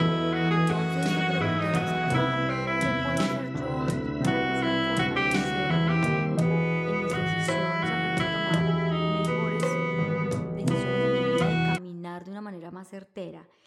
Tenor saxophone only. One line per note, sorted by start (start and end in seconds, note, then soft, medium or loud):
0.00 0.35 E4 medium
0.33 0.50 F#4 loud
0.51 0.71 G#4 loud
0.69 1.43 F#4 loud
1.42 1.61 E4 medium
1.59 1.78 D#4 medium
1.76 2.11 F#4 medium
2.14 2.51 E4 loud
2.49 2.66 C4 medium
2.67 3.33 E4 medium
4.27 4.64 F#4 loud
4.63 4.97 E4 medium
4.99 5.07 F#4 loud
5.16 5.36 G4 loud
5.34 5.72 F#4 medium
5.71 5.90 E4 medium
5.88 6.23 G4 medium
6.41 7.15 B3 medium
7.13 7.48 F#4 medium
7.48 7.85 E4 medium
7.83 8.18 F#4 medium
8.20 8.93 E4 medium
8.92 9.26 D#4 medium
9.27 9.59 B3 medium
9.62 10.38 B3 medium
10.70 11.44 B3 medium
11.42 11.79 F#4 loud